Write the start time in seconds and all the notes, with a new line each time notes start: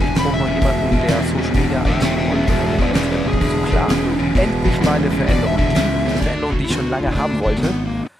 Already playing: E4 G#4 B4
0.00 E1 E2 D3 G#5
0.15 E1 E2 C#3 B5, snare, open hi-hat
0.34 E5
0.46 E1 E2 C#3
0.61 E1 E2 B2, kick, open hi-hat
0.92 E2 B2, kick
1.07 E1 E2 C#3, snare, open hi-hat
1.37 E2 C#3
1.54 E1 E2 D3, kick, open hi-hat
1.85 E1 E2 D3 E5 G5, kick
2.01 E1 E2 C#3 E5 G5, snare, open hi-hat
2.18 E5 G5
2.31 E2 C#3 G#4 E5
2.45 E1 E2 B2 C4 F4 G#4 A4, kick, open hi-hat
2.51 E5
2.58 B3 E4 G#4
2.65 G#4 E5
2.79 E2 B2 B4 D5, kick
2.93 E1 E2 C#3 B4 D5, snare, open hi-hat
3.12 B4 D5
3.24 E1 E2 C#3 G#4
3.33 kick
3.40 E1 E2 D3, kick, open hi-hat
3.70 E1 E2 D3, kick
3.88 E1 E2 C#3, snare, open hi-hat
4.18 E1 E2 C#3
4.35 E1 E2 B2, kick, open hi-hat
4.64 E2 B2, kick
4.80 E1 E2 C#3, snare, open hi-hat
5.10 E2 C#3
5.27 E1 E2 D3 D5, kick, open hi-hat
5.46 E5
5.57 E1 E2 D3 E5, kick
5.75 C#2 E2 C#3, snare, open hi-hat
6.05 E2 C#3, snare
6.15 snare
6.20 D2 D4, kick, crash
6.50 D2 F#4, kick
6.64 F#4
6.69 D2, snare, open hi-hat
7.00 D2
7.07 kick
7.11 D4, kick
7.15 D2, open hi-hat
7.43 D2 D4, kick
7.57 B3
7.62 G#1, snare, open hi-hat
7.87 A#3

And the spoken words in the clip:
Ich brauche noch jemanden, der Social Media, IT und Unternehmernetzwerk macht. Ich so, klar, endlich mal eine Veränderung. Die Veränderung, die ich schon lange haben wollte.